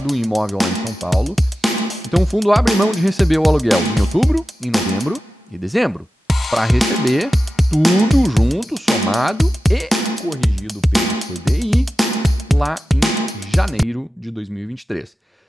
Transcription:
0.09 closed hi-hat, tambourine
0.24 closed hi-hat
0.35 closed hi-hat, tambourine
0.49 closed hi-hat
0.60 snare, closed hi-hat, tambourine
0.75 closed hi-hat
0.87 closed hi-hat, tambourine
1.01 closed hi-hat
1.12 kick, closed hi-hat, tambourine
1.26 closed hi-hat
1.38 kick, closed hi-hat, tambourine
1.52 closed hi-hat
1.64 snare, closed hi-hat, tambourine
1.78 closed hi-hat
1.90 open hi-hat, tambourine
2.04 closed hi-hat
2.16 kick, closed hi-hat, tambourine
2.30 closed hi-hat
2.42 closed hi-hat
2.56 kick, closed hi-hat
2.67 snare, closed hi-hat, tambourine
2.82 closed hi-hat
2.93 closed hi-hat, tambourine
3.07 closed hi-hat
3.19 kick, closed hi-hat, tambourine
3.34 closed hi-hat
3.45 kick, closed hi-hat, tambourine
3.60 closed hi-hat
3.71 snare, closed hi-hat, tambourine
3.85 closed hi-hat
3.97 kick, open hi-hat, tambourine
4.11 closed hi-hat
4.23 kick, closed hi-hat, tambourine
4.37 closed hi-hat
4.49 closed hi-hat, tambourine
4.63 closed hi-hat
4.74 snare, closed hi-hat, tambourine
4.89 closed hi-hat
5.00 closed hi-hat, tambourine
5.15 closed hi-hat
6.30 kick, closed hi-hat, crash, tambourine
6.45 closed hi-hat
6.56 closed hi-hat, tambourine
6.70 kick, closed hi-hat
6.81 snare, closed hi-hat, tambourine
6.96 closed hi-hat
7.07 closed hi-hat, tambourine
7.21 closed hi-hat
7.33 kick, closed hi-hat, tambourine
7.47 closed hi-hat
7.59 kick, closed hi-hat, tambourine
7.73 closed hi-hat
7.85 snare, closed hi-hat, tambourine
7.99 closed hi-hat
8.11 kick, closed hi-hat, tambourine
8.25 closed hi-hat
8.37 kick, closed hi-hat, tambourine
8.51 closed hi-hat
8.63 closed hi-hat, tambourine
8.77 closed hi-hat
8.88 snare, closed hi-hat, tambourine
9.03 closed hi-hat
9.14 closed hi-hat, tambourine
9.28 closed hi-hat
9.40 kick, closed hi-hat, tambourine
9.54 closed hi-hat
9.65 kick, closed hi-hat, tambourine
9.80 closed hi-hat
9.91 snare, closed hi-hat, tambourine
10.06 closed hi-hat
10.17 closed hi-hat, tambourine
10.32 closed hi-hat
10.43 kick, closed hi-hat
10.58 closed hi-hat
10.70 closed hi-hat, tambourine
10.84 kick, closed hi-hat
10.95 snare, closed hi-hat, tambourine
11.10 closed hi-hat
11.21 closed hi-hat, tambourine
11.36 closed hi-hat
11.47 kick, closed hi-hat, tambourine
11.62 closed hi-hat
11.73 kick, closed hi-hat, tambourine
11.88 closed hi-hat
11.99 snare, closed hi-hat, tambourine
12.13 closed hi-hat
12.25 kick, closed hi-hat, tambourine
12.40 closed hi-hat
12.51 kick, closed hi-hat
12.65 closed hi-hat
12.76 closed hi-hat, tambourine
12.91 kick, closed hi-hat
13.02 snare, closed hi-hat, tambourine
13.17 closed hi-hat
13.28 closed hi-hat, tambourine
13.42 closed hi-hat
13.54 kick, closed hi-hat, tambourine
13.68 closed hi-hat
13.79 kick, closed hi-hat, tambourine

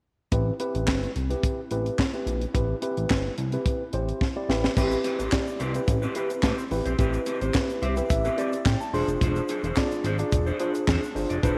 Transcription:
0.32 A1 C4 E4 G4 B4, kick, closed hi-hat
0.60 C4 E4 G4 B4, closed hi-hat
0.75 A1, closed hi-hat
0.88 G1, kick, snare, clap
1.03 closed hi-hat
1.16 C2, closed hi-hat
1.30 C4 E4 G4 B4, closed hi-hat
1.43 kick, closed hi-hat
1.71 A1 C4 E4 G4 B4, closed hi-hat
1.86 closed hi-hat
1.99 kick, snare, clap
2.14 C4 E4 G4 B4, closed hi-hat
2.26 A#1, closed hi-hat
2.41 closed hi-hat
2.54 A1 C4 E4 G4 B4, kick, closed hi-hat
2.82 C4 E4 G4 B4, closed hi-hat
2.97 A1, closed hi-hat
3.10 G1, kick, snare, clap
3.38 C2, closed hi-hat
3.52 C4 E4 G4 B4, closed hi-hat
3.66 kick, closed hi-hat
3.93 A1 C4 E4 G4 C5, closed hi-hat
4.09 closed hi-hat
4.21 kick, snare
4.36 C4 E4 G4 D5
4.49 A1 C4 E4 G4 B4, snare
4.64 snare
4.77 A1 C4 E4 G4 B4, kick, crash, shaker
4.91 closed hi-hat, shaker
5.04 C4 G4 B4, closed hi-hat, shaker
5.19 A1 C4 G4 B4, closed hi-hat, shaker
5.31 C4 E4 G4 D5, kick, snare, clap, shaker
5.46 muted clean electric guitar stroke, shaker
5.59 C2 C4 G4 B4, closed hi-hat, shaker
5.74 C4 E4 G4 B4, muted clean electric guitar stroke, closed hi-hat, shaker
5.87 A1, muted clean electric guitar stroke, kick, closed hi-hat, shaker
6.02 C4 G4 B4, shaker
6.15 C4 E4 G4 B4, closed hi-hat, shaker
6.30 muted clean electric guitar stroke, closed hi-hat, shaker
6.43 A2 C4 G4 B4, kick, snare, clap, shaker
6.58 muted clean electric guitar stroke, shaker
6.71 A1 C4 E4 G4 B4, muted clean electric guitar stroke, open hi-hat, shaker
6.85 A#1 C4 G4 C5, closed hi-hat, shaker
6.98 A1 C4 E4 G4 B4, kick, closed hi-hat, shaker
7.13 closed hi-hat, shaker
7.26 C4 G4 B4, closed hi-hat, shaker
7.41 A1 C4 G4 C5, closed hi-hat, shaker
7.53 C4 E4 G4 B4, kick, snare, clap, shaker
7.69 muted clean electric guitar stroke, closed hi-hat, shaker
7.82 C2 C4 G4 C5 E5, closed hi-hat, shaker
7.96 C4 E4 G4 B4, muted clean electric guitar stroke, closed hi-hat, shaker
8.10 A1 E5, muted clean electric guitar stroke, kick, closed hi-hat, shaker
8.24 C4 G4 B4, closed hi-hat, shaker
8.37 C4 E4 G4 B4 D5, closed hi-hat, shaker
8.53 muted clean electric guitar stroke, closed hi-hat, shaker
8.66 A2 G5, kick, snare, clap, shaker
8.81 A5, muted clean electric guitar stroke, shaker
8.93 E1 D4 F4 G#4 C5 C6, open hi-hat, shaker
9.08 F1, muted clean electric guitar stroke, closed hi-hat, shaker
9.21 E1 D4 G#4 C5, kick, closed hi-hat, shaker
9.36 closed hi-hat, shaker
9.48 D4 G#4 C5, closed hi-hat, shaker
9.63 E1 D4 G#4 C5, closed hi-hat, shaker
9.76 D4 F4 G#4 D5, kick, snare, clap, shaker
9.91 muted clean electric guitar stroke, closed hi-hat, shaker
10.04 G#1 D4 G#4 C5, closed hi-hat, shaker
10.18 D4 F4 G#4 D5, muted clean electric guitar stroke, closed hi-hat, shaker
10.32 E1, muted clean electric guitar stroke, kick, closed hi-hat, shaker
10.46 D4 G#4 C5, shaker
10.59 D4 F4 G#4 C5, closed hi-hat, shaker
10.74 muted clean electric guitar stroke, closed hi-hat, shaker
10.87 E2 D4 G#4 C5, kick, snare, clap, shaker
11.02 muted clean electric guitar stroke, shaker
11.15 G1 D4 F4 G#4 C5, muted clean electric guitar stroke, open hi-hat, shaker
11.30 F1 D4 G#4 D5, closed hi-hat, shaker
11.43 E1 D4 F4 G#4 B4 C5, kick, closed hi-hat, shaker

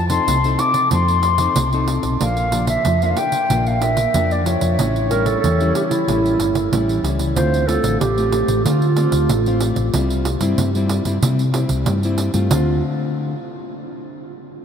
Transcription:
Already playing: F2 F3
0.09 C4 D#4 A4 C6, pandeiro
0.27 C2 C3, pandeiro
0.44 C4 D#4 A4, pandeiro
0.59 D6, pandeiro
0.74 pandeiro
0.91 F2 F3 C4 D#4 A4 C6, pandeiro
1.08 pandeiro
1.23 pandeiro
1.38 C4 D#4 A4, pandeiro
1.56 C2 C3, pandeiro
1.73 C4 D#4 A4, pandeiro
1.88 pandeiro
2.03 B1, pandeiro
2.21 A#1 A#2 F3 A#3 D4 F5, pandeiro
2.37 pandeiro
2.52 F3 A#3 D4, pandeiro
2.67 E5, pandeiro
2.85 F2 F3, pandeiro
3.02 F3 A#3 D4 E5 F5, pandeiro
3.10 F5
3.17 G5, pandeiro
3.32 pandeiro
3.50 A#1 A#2 F3 A#3 D4, pandeiro
3.66 F5, pandeiro
3.82 F3 A#3 D4 E5, pandeiro
3.97 pandeiro
4.14 F2 F3 A#3 D4, pandeiro
4.31 D5, pandeiro
4.46 F3 A#3 D4 C#5, pandeiro
4.61 F2, pandeiro
4.79 A1 A2 G3 C#4 E4, pandeiro
4.96 pandeiro
5.11 G3 C#4 E4 A#4, pandeiro
5.26 A4, pandeiro
5.41 E2 E3 A4, pandeiro
5.61 G3 C#4 E4, pandeiro
5.75 G4, pandeiro
5.90 E4, pandeiro
6.08 A1 A2 G3 C#4 E4, pandeiro
6.26 pandeiro
6.39 G1, pandeiro
6.55 pandeiro
6.72 A1 E3 G3 C#4 E4, pandeiro
6.89 pandeiro
7.03 C#2 G3 C#4 E4, pandeiro
7.19 pandeiro
7.36 D2 D3 A3 C4 F4 C5, pandeiro
7.54 pandeiro
7.68 A3 C4 F4 A4, pandeiro
7.84 A1, pandeiro
8.00 A1 G4, pandeiro
8.18 A3 C4 F4, pandeiro
8.32 pandeiro
8.48 A1, pandeiro
8.65 D3 A3 C4 F4, pandeiro
8.82 pandeiro
8.96 A3 C4 F4, pandeiro
9.12 D2, pandeiro
9.29 A1 A2, pandeiro
9.46 A3 C4 F4, pandeiro
9.61 pandeiro
9.76 A1, pandeiro
9.94 C2 C3 G3 C4 E4, pandeiro
10.10 pandeiro
10.25 pandeiro
10.41 G2 G3 C4 E4, pandeiro
10.58 G2 G3, pandeiro
10.75 G3 C4 E4, pandeiro
10.89 pandeiro
11.05 G2 G3 C4 E4, pandeiro
11.23 C3 G3 C4 E4, pandeiro
11.39 pandeiro
11.54 G3 C4 E4, pandeiro
11.69 C2, pandeiro
11.86 G2 G3, pandeiro
12.03 G3 C4 E4, pandeiro
12.18 pandeiro
12.34 G2 A3 C4 F4, pandeiro
12.51 D2 D3 A3 C4 F4, pandeiro

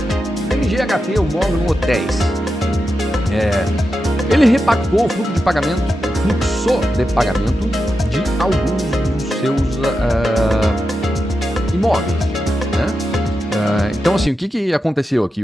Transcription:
Already playing: G#1 C3 F3 G#3 A#3 C4 D#4 F4 A#4 C5
0.09 A#1 G#3 C4 D4 F4 G#4 C5 D#5, kick, shaker
0.17 D#4
0.25 shaker
0.37 open hi-hat, shaker
0.50 A#1 G#4 C5 D#5, cross-stick, shaker
0.63 kick, shaker
0.77 shaker
0.89 G#4 C5 D#5, cross-stick, open hi-hat, shaker
1.03 shaker
1.15 G#1, kick, shaker
1.30 shaker
1.41 F#1 G#4 C5 D#5, cross-stick, open hi-hat, shaker
1.56 G#1
1.68 G#1, kick, shaker
1.82 A#1 G#4 C5 D#5, cross-stick, shaker
1.93 G#3 C4 D#4 F4 G4, open hi-hat, shaker
2.09 A#1, cross-stick, shaker
2.20 D#2 C#3 G#3 C#4 D#4 F4 G#4 A4 C#5 F5, kick, high agogo, shaker
2.29 A#4
2.35 shaker
2.47 cross-stick, open hi-hat, shaker
2.61 D#2 G#4 C#5 F5, high agogo, shaker
2.73 kick, shaker
2.88 C#2, shaker
2.99 G#4 C#5 F5, open hi-hat, shaker
3.14 A#1, cross-stick, high agogo, shaker
3.26 C#2, kick, shaker
3.40 D#2, shaker
3.52 G#4 C#5 F5, open hi-hat, high agogo, shaker
3.66 D#2, shaker
3.78 kick, low woodblock, shaker
3.93 G#4 C#5 F5, high agogo, shaker
4.04 C#2 G#3 C#4 D#4 F4 A#4, open hi-hat, shaker
4.19 cross-stick, shaker
4.30 D#2 F#3 C#4 D#4 F4 G#4 A#4 C#5 F5, kick, high agogo, shaker
4.37 G#3
4.46 shaker
4.58 open hi-hat, shaker
4.71 D#2 G#4 C#5 F5, cross-stick, high agogo, shaker
4.84 kick, shaker
4.98 shaker
5.09 G#4 C#5 F5, cross-stick, open hi-hat, shaker
5.25 high agogo, shaker
5.36 C#2, kick, shaker
5.51 shaker
5.62 G#4 C#5 F5, cross-stick, open hi-hat, high agogo, shaker
5.77 A#1, shaker
5.89 C#2, kick, low woodblock, shaker
6.03 G#4 C#5 F5, cross-stick, high agogo, shaker
6.14 C#2 G#3 C#4 D#4 F4 A#4, open hi-hat, shaker
6.30 D#2, cross-stick, shaker
6.41 A#1 C3 F3 G#3 A#3 C4 D#4 F4 G#4 A#4 C5 D#5, kick, high agogo, shaker
6.56 shaker
6.68 cross-stick, open hi-hat, shaker
6.82 A#1 G#4 C5 D#5, high agogo, shaker
6.94 kick, shaker
7.09 G#1, shaker
7.20 G#4 C5 D#5, open hi-hat, shaker
7.35 F#1, cross-stick, high agogo, shaker
7.47 G#1, kick, shaker
7.61 A#1, shaker
7.73 G#4 C5 D#5, open hi-hat, high agogo, shaker
7.87 A#1, shaker
7.99 kick, low woodblock, shaker
8.13 G#4 C5 D#5, high agogo, shaker
8.25 G#1 G#3 C4 D#4 F4 A#4, open hi-hat, shaker
8.40 cross-stick, shaker
8.51 A#1 G#3 C4 D4 F4 G#4 C5 D#5, kick, high agogo, shaker
8.59 D#4
8.67 shaker
8.79 open hi-hat, shaker
8.93 A#1 G#4 C5 D#5, cross-stick, high agogo, shaker
9.05 kick, shaker
9.19 shaker
9.31 G#4 C5 D#5, cross-stick, open hi-hat, shaker
9.45 high agogo, shaker
9.57 G#1, kick, shaker
9.72 shaker
9.83 G#4 C5 D#5, cross-stick, open hi-hat, high agogo, shaker
9.98 F#1
10.10 G#1, kick, low woodblock, shaker
10.24 G#4 C5 D#5, cross-stick, high agogo, shaker
10.35 G#1 G#3 C4 D#4 F4 A#4, open hi-hat, shaker
10.50 A#1, cross-stick, shaker
10.62 D#2 C#3 G#3 C#4 D#4 F4 G#4 A#4 C#5 F5, kick, high agogo, shaker
10.77 shaker
10.89 cross-stick, open hi-hat, shaker
11.03 D#2 G#4 C#5 F5, high agogo, shaker
11.15 kick, shaker
11.30 C#2, shaker
11.41 G#4 C#5 F5, open hi-hat, shaker
11.56 A#1, cross-stick, high agogo, shaker
11.68 C#2, kick, shaker
11.83 D#2, shaker
11.94 G#4 C#5 F5, open hi-hat, high agogo, shaker
12.09 D#2, shaker
12.20 kick, low woodblock, shaker
12.35 G#4 C#5 F5, high agogo, shaker
12.46 C#2 G#3 C#4 D#4 F4 C#5, open hi-hat, shaker
12.61 cross-stick, shaker
12.72 D#2 G#3 C#4 D#4 F4 G#4 C#5 F5, kick, high agogo, shaker
12.88 shaker
13.00 open hi-hat, shaker
13.13 D#2 G#4 C#5 F5, cross-stick, high agogo, shaker
13.26 kick, shaker
13.40 shaker
13.52 G#4 C#5 F5, cross-stick, open hi-hat, shaker
13.67 high agogo, shaker
13.79 C#2, kick, shaker
13.93 shaker
14.04 G#4 C#5 F5, cross-stick, open hi-hat, high agogo, shaker
14.19 A#1, shaker

